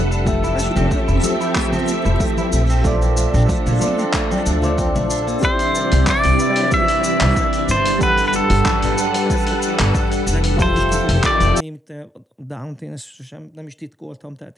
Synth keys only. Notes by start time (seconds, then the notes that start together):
Already playing: G3 G4 A4 B4 F#5
0.24 F3 G4 A4
0.29 E5
1.21 F3 G4 A4
1.26 E5
2.83 F4 A4 C5 D5
3.80 F4 A4 C5 D5
4.61 F4 A4 C5 D5
5.40 C4 G4 C5 D5
5.44 E5
6.37 C4 G4 B4 D5
6.42 E5
7.99 G3 G4 A4 B4
8.03 F#5
8.96 G3 G4 A4 B4
9.00 F#5
10.56 F3 F4 G4 A4
10.61 E5
11.53 F3 F4 G4 A4